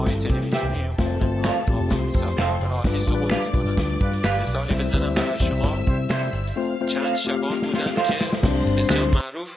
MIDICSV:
0, 0, Header, 1, 7, 480
1, 0, Start_track
1, 0, Key_signature, -1, "major"
1, 0, Tempo, 464037
1, 1026, Time_signature, 4, 2, 24, 8
1, 9526, End_track
2, 0, Start_track
2, 0, Title_t, "String section"
2, 0, Program_c, 0, 48
2, 1006, Note_on_c, 0, 81, 74
2, 1009, Note_on_c, 0, 69, 69
2, 1957, Note_off_c, 0, 81, 0
2, 1958, Note_off_c, 0, 69, 0
2, 1983, Note_on_c, 0, 84, 81
2, 1986, Note_on_c, 0, 72, 75
2, 2925, Note_off_c, 0, 84, 0
2, 2925, Note_on_c, 0, 86, 74
2, 2926, Note_on_c, 0, 74, 77
2, 2927, Note_off_c, 0, 72, 0
2, 4818, Note_off_c, 0, 74, 0
2, 4818, Note_off_c, 0, 86, 0
2, 4870, Note_on_c, 0, 76, 76
2, 4872, Note_on_c, 0, 88, 80
2, 6752, Note_off_c, 0, 76, 0
2, 6753, Note_off_c, 0, 88, 0
2, 6787, Note_on_c, 0, 89, 81
2, 6796, Note_on_c, 0, 77, 74
2, 8200, Note_off_c, 0, 89, 0
2, 8204, Note_off_c, 0, 77, 0
2, 8225, Note_on_c, 0, 84, 83
2, 8227, Note_on_c, 0, 72, 70
2, 8698, Note_off_c, 0, 84, 0
2, 8699, Note_off_c, 0, 72, 0
2, 8715, Note_on_c, 0, 72, 74
2, 8717, Note_on_c, 0, 84, 83
2, 9526, Note_off_c, 0, 72, 0
2, 9526, Note_off_c, 0, 84, 0
2, 9526, End_track
3, 0, Start_track
3, 0, Title_t, "Clean electric guitar"
3, 0, Program_c, 1, 27
3, 541, Note_on_c, 1, 67, 67
3, 553, Note_on_c, 1, 72, 70
3, 560, Note_on_c, 1, 76, 77
3, 651, Note_off_c, 1, 67, 0
3, 657, Note_off_c, 1, 72, 0
3, 661, Note_off_c, 1, 76, 0
3, 1492, Note_on_c, 1, 69, 69
3, 1508, Note_on_c, 1, 72, 75
3, 1514, Note_on_c, 1, 77, 70
3, 1607, Note_off_c, 1, 69, 0
3, 1614, Note_off_c, 1, 72, 0
3, 1618, Note_off_c, 1, 77, 0
3, 2449, Note_on_c, 1, 69, 68
3, 2459, Note_on_c, 1, 72, 77
3, 2470, Note_on_c, 1, 77, 90
3, 2565, Note_off_c, 1, 69, 0
3, 2570, Note_off_c, 1, 72, 0
3, 2576, Note_off_c, 1, 77, 0
3, 3411, Note_on_c, 1, 67, 71
3, 3422, Note_on_c, 1, 71, 71
3, 3430, Note_on_c, 1, 77, 79
3, 3526, Note_off_c, 1, 67, 0
3, 3532, Note_off_c, 1, 71, 0
3, 3536, Note_off_c, 1, 77, 0
3, 4381, Note_on_c, 1, 67, 68
3, 4389, Note_on_c, 1, 71, 80
3, 4399, Note_on_c, 1, 77, 77
3, 4492, Note_off_c, 1, 67, 0
3, 4496, Note_off_c, 1, 71, 0
3, 4500, Note_off_c, 1, 77, 0
3, 5341, Note_on_c, 1, 67, 76
3, 5356, Note_on_c, 1, 72, 72
3, 5361, Note_on_c, 1, 76, 83
3, 5452, Note_off_c, 1, 67, 0
3, 5459, Note_off_c, 1, 72, 0
3, 5462, Note_off_c, 1, 76, 0
3, 6305, Note_on_c, 1, 67, 79
3, 6311, Note_on_c, 1, 72, 77
3, 6320, Note_on_c, 1, 76, 80
3, 6414, Note_off_c, 1, 67, 0
3, 6417, Note_off_c, 1, 72, 0
3, 6422, Note_off_c, 1, 76, 0
3, 7262, Note_on_c, 1, 69, 85
3, 7273, Note_on_c, 1, 72, 73
3, 7285, Note_on_c, 1, 77, 84
3, 7373, Note_off_c, 1, 69, 0
3, 7378, Note_off_c, 1, 72, 0
3, 7384, Note_off_c, 1, 77, 0
3, 8233, Note_on_c, 1, 69, 69
3, 8244, Note_on_c, 1, 72, 76
3, 8254, Note_on_c, 1, 77, 82
3, 8339, Note_off_c, 1, 69, 0
3, 8344, Note_off_c, 1, 72, 0
3, 8349, Note_off_c, 1, 77, 0
3, 9195, Note_on_c, 1, 62, 82
3, 9208, Note_on_c, 1, 67, 94
3, 9217, Note_on_c, 1, 72, 100
3, 9300, Note_off_c, 1, 62, 0
3, 9306, Note_off_c, 1, 67, 0
3, 9310, Note_off_c, 1, 72, 0
3, 9526, End_track
4, 0, Start_track
4, 0, Title_t, "Horn section"
4, 0, Program_c, 2, 61
4, 312, Note_on_c, 2, 67, 78
4, 315, Note_on_c, 2, 60, 72
4, 317, Note_on_c, 2, 52, 70
4, 412, Note_off_c, 2, 67, 0
4, 413, Note_off_c, 2, 60, 0
4, 415, Note_off_c, 2, 52, 0
4, 547, Note_on_c, 2, 67, 89
4, 550, Note_on_c, 2, 60, 80
4, 552, Note_on_c, 2, 52, 85
4, 889, Note_off_c, 2, 67, 0
4, 891, Note_off_c, 2, 52, 0
4, 891, Note_off_c, 2, 60, 0
4, 2216, Note_on_c, 2, 60, 73
4, 2221, Note_on_c, 2, 69, 81
4, 2224, Note_on_c, 2, 53, 69
4, 2322, Note_off_c, 2, 60, 0
4, 2325, Note_off_c, 2, 69, 0
4, 2327, Note_off_c, 2, 53, 0
4, 2467, Note_on_c, 2, 60, 85
4, 2468, Note_on_c, 2, 53, 85
4, 2468, Note_on_c, 2, 69, 87
4, 2809, Note_off_c, 2, 60, 0
4, 2809, Note_off_c, 2, 69, 0
4, 2810, Note_off_c, 2, 53, 0
4, 4151, Note_on_c, 2, 71, 81
4, 4156, Note_on_c, 2, 55, 78
4, 4157, Note_on_c, 2, 65, 74
4, 4252, Note_off_c, 2, 71, 0
4, 4254, Note_off_c, 2, 55, 0
4, 4255, Note_off_c, 2, 65, 0
4, 4388, Note_on_c, 2, 71, 96
4, 4389, Note_on_c, 2, 55, 77
4, 4393, Note_on_c, 2, 65, 85
4, 4730, Note_off_c, 2, 71, 0
4, 4731, Note_off_c, 2, 55, 0
4, 4733, Note_off_c, 2, 65, 0
4, 6071, Note_on_c, 2, 55, 80
4, 6076, Note_on_c, 2, 64, 68
4, 6076, Note_on_c, 2, 72, 80
4, 6172, Note_off_c, 2, 55, 0
4, 6175, Note_off_c, 2, 64, 0
4, 6175, Note_off_c, 2, 72, 0
4, 6304, Note_on_c, 2, 55, 80
4, 6304, Note_on_c, 2, 64, 80
4, 6306, Note_on_c, 2, 72, 95
4, 6648, Note_off_c, 2, 55, 0
4, 6649, Note_off_c, 2, 64, 0
4, 6649, Note_off_c, 2, 72, 0
4, 8005, Note_on_c, 2, 65, 73
4, 8007, Note_on_c, 2, 72, 83
4, 8010, Note_on_c, 2, 57, 77
4, 8100, Note_off_c, 2, 65, 0
4, 8102, Note_off_c, 2, 72, 0
4, 8103, Note_off_c, 2, 57, 0
4, 8248, Note_on_c, 2, 72, 94
4, 8250, Note_on_c, 2, 65, 85
4, 8253, Note_on_c, 2, 57, 84
4, 8581, Note_off_c, 2, 72, 0
4, 8582, Note_off_c, 2, 65, 0
4, 8584, Note_off_c, 2, 57, 0
4, 9526, End_track
5, 0, Start_track
5, 0, Title_t, "Tine electric piano"
5, 0, Program_c, 3, 4
5, 0, Note_on_c, 3, 55, 74
5, 0, Note_on_c, 3, 60, 64
5, 0, Note_on_c, 3, 64, 62
5, 0, Note_on_c, 3, 69, 83
5, 539, Note_off_c, 3, 55, 0
5, 540, Note_off_c, 3, 60, 0
5, 543, Note_off_c, 3, 64, 0
5, 575, Note_off_c, 3, 69, 0
5, 1020, Note_on_c, 3, 57, 77
5, 1026, Note_on_c, 3, 60, 77
5, 1028, Note_on_c, 3, 65, 75
5, 1036, Note_on_c, 3, 72, 93
5, 1201, Note_off_c, 3, 57, 0
5, 1204, Note_off_c, 3, 60, 0
5, 1205, Note_off_c, 3, 65, 0
5, 1209, Note_off_c, 3, 72, 0
5, 1249, Note_on_c, 3, 57, 80
5, 1255, Note_on_c, 3, 60, 75
5, 1265, Note_on_c, 3, 65, 75
5, 1266, Note_on_c, 3, 72, 81
5, 1613, Note_off_c, 3, 57, 0
5, 1616, Note_off_c, 3, 60, 0
5, 1621, Note_off_c, 3, 65, 0
5, 1622, Note_off_c, 3, 72, 0
5, 1740, Note_on_c, 3, 56, 55
5, 1744, Note_on_c, 3, 60, 74
5, 1751, Note_on_c, 3, 65, 70
5, 1753, Note_on_c, 3, 67, 81
5, 1798, Note_on_c, 3, 57, 72
5, 1801, Note_off_c, 3, 56, 0
5, 2456, Note_off_c, 3, 60, 0
5, 2460, Note_off_c, 3, 65, 0
5, 2460, Note_off_c, 3, 67, 0
5, 2483, Note_off_c, 3, 57, 0
5, 2937, Note_on_c, 3, 55, 75
5, 2946, Note_on_c, 3, 62, 70
5, 2948, Note_on_c, 3, 65, 71
5, 2958, Note_on_c, 3, 71, 88
5, 3119, Note_off_c, 3, 55, 0
5, 3124, Note_off_c, 3, 62, 0
5, 3125, Note_off_c, 3, 65, 0
5, 3130, Note_off_c, 3, 71, 0
5, 3171, Note_on_c, 3, 55, 78
5, 3177, Note_on_c, 3, 62, 69
5, 3181, Note_on_c, 3, 65, 77
5, 3192, Note_on_c, 3, 70, 68
5, 3247, Note_off_c, 3, 70, 0
5, 3253, Note_on_c, 3, 71, 94
5, 3535, Note_off_c, 3, 55, 0
5, 3537, Note_off_c, 3, 62, 0
5, 3539, Note_off_c, 3, 65, 0
5, 3575, Note_off_c, 3, 71, 0
5, 3653, Note_on_c, 3, 55, 80
5, 3653, Note_on_c, 3, 62, 66
5, 3664, Note_on_c, 3, 65, 71
5, 3669, Note_on_c, 3, 71, 79
5, 4371, Note_off_c, 3, 55, 0
5, 4371, Note_off_c, 3, 62, 0
5, 4376, Note_off_c, 3, 65, 0
5, 4379, Note_off_c, 3, 71, 0
5, 4851, Note_on_c, 3, 55, 85
5, 4858, Note_on_c, 3, 60, 71
5, 4862, Note_on_c, 3, 64, 79
5, 4870, Note_on_c, 3, 72, 88
5, 5037, Note_off_c, 3, 55, 0
5, 5041, Note_off_c, 3, 60, 0
5, 5042, Note_off_c, 3, 64, 0
5, 5047, Note_off_c, 3, 72, 0
5, 5096, Note_on_c, 3, 55, 82
5, 5100, Note_on_c, 3, 60, 75
5, 5110, Note_on_c, 3, 64, 78
5, 5121, Note_on_c, 3, 71, 70
5, 5172, Note_off_c, 3, 71, 0
5, 5175, Note_on_c, 3, 72, 84
5, 5458, Note_off_c, 3, 55, 0
5, 5460, Note_off_c, 3, 60, 0
5, 5464, Note_off_c, 3, 64, 0
5, 5497, Note_off_c, 3, 72, 0
5, 5591, Note_on_c, 3, 55, 83
5, 5595, Note_on_c, 3, 60, 70
5, 5601, Note_on_c, 3, 64, 69
5, 5607, Note_on_c, 3, 72, 90
5, 6301, Note_off_c, 3, 55, 0
5, 6303, Note_off_c, 3, 60, 0
5, 6306, Note_off_c, 3, 64, 0
5, 6309, Note_off_c, 3, 72, 0
5, 6786, Note_on_c, 3, 57, 87
5, 6788, Note_on_c, 3, 60, 78
5, 6798, Note_on_c, 3, 65, 84
5, 6802, Note_on_c, 3, 72, 94
5, 6965, Note_off_c, 3, 57, 0
5, 6966, Note_off_c, 3, 60, 0
5, 6971, Note_off_c, 3, 65, 0
5, 6973, Note_off_c, 3, 72, 0
5, 7038, Note_on_c, 3, 57, 75
5, 7042, Note_on_c, 3, 60, 76
5, 7045, Note_on_c, 3, 65, 81
5, 7051, Note_on_c, 3, 72, 88
5, 7389, Note_off_c, 3, 57, 0
5, 7391, Note_off_c, 3, 60, 0
5, 7393, Note_off_c, 3, 65, 0
5, 7396, Note_off_c, 3, 72, 0
5, 7497, Note_on_c, 3, 57, 77
5, 7508, Note_on_c, 3, 60, 69
5, 7512, Note_on_c, 3, 65, 69
5, 7518, Note_on_c, 3, 67, 88
5, 8214, Note_off_c, 3, 57, 0
5, 8220, Note_off_c, 3, 60, 0
5, 8222, Note_off_c, 3, 65, 0
5, 8225, Note_off_c, 3, 67, 0
5, 8719, Note_on_c, 3, 55, 86
5, 8721, Note_on_c, 3, 60, 76
5, 8734, Note_on_c, 3, 62, 82
5, 8740, Note_on_c, 3, 72, 92
5, 9425, Note_off_c, 3, 55, 0
5, 9426, Note_off_c, 3, 60, 0
5, 9432, Note_off_c, 3, 62, 0
5, 9435, Note_off_c, 3, 72, 0
5, 9526, End_track
6, 0, Start_track
6, 0, Title_t, "Picked electric bass"
6, 0, Program_c, 4, 34
6, 66, Note_on_c, 4, 31, 82
6, 252, Note_off_c, 4, 31, 0
6, 305, Note_on_c, 4, 48, 86
6, 584, Note_off_c, 4, 48, 0
6, 653, Note_on_c, 4, 36, 68
6, 751, Note_off_c, 4, 36, 0
6, 773, Note_on_c, 4, 28, 68
6, 964, Note_off_c, 4, 28, 0
6, 1017, Note_on_c, 4, 29, 87
6, 1206, Note_off_c, 4, 29, 0
6, 1257, Note_on_c, 4, 31, 71
6, 1539, Note_off_c, 4, 31, 0
6, 1735, Note_on_c, 4, 33, 85
6, 1832, Note_off_c, 4, 33, 0
6, 1855, Note_on_c, 4, 29, 84
6, 1952, Note_off_c, 4, 29, 0
6, 1976, Note_on_c, 4, 36, 77
6, 2165, Note_off_c, 4, 36, 0
6, 2217, Note_on_c, 4, 41, 91
6, 2406, Note_off_c, 4, 41, 0
6, 2459, Note_on_c, 4, 29, 79
6, 2647, Note_off_c, 4, 29, 0
6, 2695, Note_on_c, 4, 30, 73
6, 2885, Note_off_c, 4, 30, 0
6, 2938, Note_on_c, 4, 31, 88
6, 3127, Note_off_c, 4, 31, 0
6, 3179, Note_on_c, 4, 33, 68
6, 3460, Note_off_c, 4, 33, 0
6, 3661, Note_on_c, 4, 35, 87
6, 3756, Note_off_c, 4, 35, 0
6, 3767, Note_on_c, 4, 31, 79
6, 3867, Note_off_c, 4, 31, 0
6, 3904, Note_on_c, 4, 38, 83
6, 4090, Note_off_c, 4, 38, 0
6, 4148, Note_on_c, 4, 43, 91
6, 4333, Note_off_c, 4, 43, 0
6, 4385, Note_on_c, 4, 31, 75
6, 4571, Note_off_c, 4, 31, 0
6, 4624, Note_on_c, 4, 35, 77
6, 4811, Note_off_c, 4, 35, 0
6, 4865, Note_on_c, 4, 36, 97
6, 5051, Note_off_c, 4, 36, 0
6, 5108, Note_on_c, 4, 38, 76
6, 5386, Note_off_c, 4, 38, 0
6, 5587, Note_on_c, 4, 40, 84
6, 5680, Note_off_c, 4, 40, 0
6, 5704, Note_on_c, 4, 36, 80
6, 5798, Note_off_c, 4, 36, 0
6, 5833, Note_on_c, 4, 31, 93
6, 6017, Note_off_c, 4, 31, 0
6, 6075, Note_on_c, 4, 48, 77
6, 6258, Note_off_c, 4, 48, 0
6, 6308, Note_on_c, 4, 48, 91
6, 6494, Note_off_c, 4, 48, 0
6, 6548, Note_on_c, 4, 31, 87
6, 6734, Note_off_c, 4, 31, 0
6, 8720, Note_on_c, 4, 36, 98
6, 8902, Note_off_c, 4, 36, 0
6, 8951, Note_on_c, 4, 31, 87
6, 9136, Note_off_c, 4, 31, 0
6, 9204, Note_on_c, 4, 38, 87
6, 9476, Note_off_c, 4, 38, 0
6, 9526, End_track
7, 0, Start_track
7, 0, Title_t, "Drums"
7, 65, Note_on_c, 9, 42, 62
7, 67, Note_on_c, 9, 36, 70
7, 71, Note_on_c, 9, 38, 81
7, 169, Note_off_c, 9, 42, 0
7, 170, Note_off_c, 9, 36, 0
7, 175, Note_off_c, 9, 38, 0
7, 300, Note_on_c, 9, 42, 62
7, 307, Note_on_c, 9, 36, 87
7, 404, Note_off_c, 9, 42, 0
7, 410, Note_off_c, 9, 36, 0
7, 423, Note_on_c, 9, 38, 30
7, 526, Note_off_c, 9, 38, 0
7, 534, Note_on_c, 9, 42, 73
7, 545, Note_on_c, 9, 38, 84
7, 638, Note_off_c, 9, 42, 0
7, 648, Note_off_c, 9, 38, 0
7, 772, Note_on_c, 9, 42, 72
7, 875, Note_off_c, 9, 42, 0
7, 1018, Note_on_c, 9, 42, 71
7, 1020, Note_on_c, 9, 36, 86
7, 1022, Note_on_c, 9, 38, 93
7, 1122, Note_off_c, 9, 42, 0
7, 1123, Note_off_c, 9, 36, 0
7, 1126, Note_off_c, 9, 38, 0
7, 1257, Note_on_c, 9, 36, 72
7, 1258, Note_on_c, 9, 42, 62
7, 1360, Note_off_c, 9, 36, 0
7, 1362, Note_off_c, 9, 42, 0
7, 1489, Note_on_c, 9, 26, 87
7, 1495, Note_on_c, 9, 38, 95
7, 1496, Note_on_c, 9, 42, 84
7, 1592, Note_off_c, 9, 26, 0
7, 1599, Note_off_c, 9, 38, 0
7, 1600, Note_off_c, 9, 42, 0
7, 1726, Note_on_c, 9, 42, 62
7, 1734, Note_on_c, 9, 36, 79
7, 1830, Note_off_c, 9, 42, 0
7, 1838, Note_off_c, 9, 36, 0
7, 1969, Note_on_c, 9, 42, 73
7, 1975, Note_on_c, 9, 38, 89
7, 1977, Note_on_c, 9, 36, 78
7, 2073, Note_off_c, 9, 42, 0
7, 2079, Note_off_c, 9, 38, 0
7, 2081, Note_off_c, 9, 36, 0
7, 2212, Note_on_c, 9, 42, 59
7, 2220, Note_on_c, 9, 36, 94
7, 2315, Note_off_c, 9, 42, 0
7, 2323, Note_off_c, 9, 36, 0
7, 2338, Note_on_c, 9, 38, 30
7, 2442, Note_off_c, 9, 38, 0
7, 2456, Note_on_c, 9, 42, 77
7, 2465, Note_on_c, 9, 26, 77
7, 2467, Note_on_c, 9, 38, 89
7, 2560, Note_off_c, 9, 42, 0
7, 2568, Note_off_c, 9, 26, 0
7, 2570, Note_off_c, 9, 38, 0
7, 2701, Note_on_c, 9, 42, 75
7, 2805, Note_off_c, 9, 42, 0
7, 2941, Note_on_c, 9, 36, 78
7, 2943, Note_on_c, 9, 42, 76
7, 2947, Note_on_c, 9, 38, 94
7, 3044, Note_off_c, 9, 36, 0
7, 3047, Note_off_c, 9, 42, 0
7, 3051, Note_off_c, 9, 38, 0
7, 3181, Note_on_c, 9, 36, 76
7, 3189, Note_on_c, 9, 42, 64
7, 3284, Note_off_c, 9, 36, 0
7, 3293, Note_off_c, 9, 42, 0
7, 3409, Note_on_c, 9, 26, 95
7, 3428, Note_on_c, 9, 38, 104
7, 3429, Note_on_c, 9, 42, 82
7, 3512, Note_off_c, 9, 26, 0
7, 3531, Note_off_c, 9, 38, 0
7, 3532, Note_off_c, 9, 42, 0
7, 3660, Note_on_c, 9, 36, 85
7, 3660, Note_on_c, 9, 42, 64
7, 3763, Note_off_c, 9, 36, 0
7, 3764, Note_off_c, 9, 42, 0
7, 3903, Note_on_c, 9, 36, 78
7, 3903, Note_on_c, 9, 42, 73
7, 3909, Note_on_c, 9, 38, 93
7, 4006, Note_off_c, 9, 42, 0
7, 4007, Note_off_c, 9, 36, 0
7, 4012, Note_off_c, 9, 38, 0
7, 4138, Note_on_c, 9, 42, 64
7, 4146, Note_on_c, 9, 36, 97
7, 4241, Note_off_c, 9, 42, 0
7, 4250, Note_off_c, 9, 36, 0
7, 4262, Note_on_c, 9, 38, 31
7, 4365, Note_off_c, 9, 38, 0
7, 4376, Note_on_c, 9, 42, 87
7, 4385, Note_on_c, 9, 26, 81
7, 4386, Note_on_c, 9, 38, 93
7, 4479, Note_off_c, 9, 42, 0
7, 4489, Note_off_c, 9, 26, 0
7, 4490, Note_off_c, 9, 38, 0
7, 4624, Note_on_c, 9, 42, 71
7, 4727, Note_off_c, 9, 42, 0
7, 4865, Note_on_c, 9, 42, 72
7, 4868, Note_on_c, 9, 36, 92
7, 4869, Note_on_c, 9, 38, 95
7, 4969, Note_off_c, 9, 42, 0
7, 4971, Note_off_c, 9, 36, 0
7, 4973, Note_off_c, 9, 38, 0
7, 5106, Note_on_c, 9, 36, 80
7, 5110, Note_on_c, 9, 42, 59
7, 5210, Note_off_c, 9, 36, 0
7, 5214, Note_off_c, 9, 42, 0
7, 5341, Note_on_c, 9, 26, 98
7, 5346, Note_on_c, 9, 38, 98
7, 5347, Note_on_c, 9, 42, 74
7, 5445, Note_off_c, 9, 26, 0
7, 5449, Note_off_c, 9, 38, 0
7, 5450, Note_off_c, 9, 42, 0
7, 5586, Note_on_c, 9, 42, 60
7, 5588, Note_on_c, 9, 36, 79
7, 5689, Note_off_c, 9, 42, 0
7, 5692, Note_off_c, 9, 36, 0
7, 5829, Note_on_c, 9, 42, 75
7, 5832, Note_on_c, 9, 36, 84
7, 5835, Note_on_c, 9, 38, 95
7, 5932, Note_off_c, 9, 42, 0
7, 5935, Note_off_c, 9, 36, 0
7, 5939, Note_off_c, 9, 38, 0
7, 6070, Note_on_c, 9, 42, 61
7, 6075, Note_on_c, 9, 36, 99
7, 6173, Note_off_c, 9, 42, 0
7, 6179, Note_off_c, 9, 36, 0
7, 6301, Note_on_c, 9, 42, 75
7, 6312, Note_on_c, 9, 38, 97
7, 6317, Note_on_c, 9, 26, 84
7, 6405, Note_off_c, 9, 42, 0
7, 6415, Note_off_c, 9, 38, 0
7, 6420, Note_off_c, 9, 26, 0
7, 6548, Note_on_c, 9, 42, 80
7, 6651, Note_off_c, 9, 42, 0
7, 7760, Note_on_c, 9, 38, 46
7, 7863, Note_off_c, 9, 38, 0
7, 7883, Note_on_c, 9, 38, 44
7, 7987, Note_off_c, 9, 38, 0
7, 8001, Note_on_c, 9, 38, 71
7, 8105, Note_off_c, 9, 38, 0
7, 8130, Note_on_c, 9, 38, 64
7, 8233, Note_off_c, 9, 38, 0
7, 8247, Note_on_c, 9, 38, 74
7, 8351, Note_off_c, 9, 38, 0
7, 8370, Note_on_c, 9, 38, 77
7, 8474, Note_off_c, 9, 38, 0
7, 8489, Note_on_c, 9, 38, 94
7, 8593, Note_off_c, 9, 38, 0
7, 8612, Note_on_c, 9, 38, 83
7, 8715, Note_off_c, 9, 38, 0
7, 8724, Note_on_c, 9, 36, 101
7, 8726, Note_on_c, 9, 49, 84
7, 8731, Note_on_c, 9, 38, 107
7, 8827, Note_off_c, 9, 36, 0
7, 8829, Note_off_c, 9, 49, 0
7, 8835, Note_off_c, 9, 38, 0
7, 8968, Note_on_c, 9, 42, 69
7, 9071, Note_off_c, 9, 42, 0
7, 9194, Note_on_c, 9, 26, 109
7, 9210, Note_on_c, 9, 38, 107
7, 9211, Note_on_c, 9, 42, 88
7, 9298, Note_off_c, 9, 26, 0
7, 9314, Note_off_c, 9, 38, 0
7, 9315, Note_off_c, 9, 42, 0
7, 9442, Note_on_c, 9, 36, 85
7, 9443, Note_on_c, 9, 42, 69
7, 9526, Note_off_c, 9, 36, 0
7, 9526, Note_off_c, 9, 42, 0
7, 9526, End_track
0, 0, End_of_file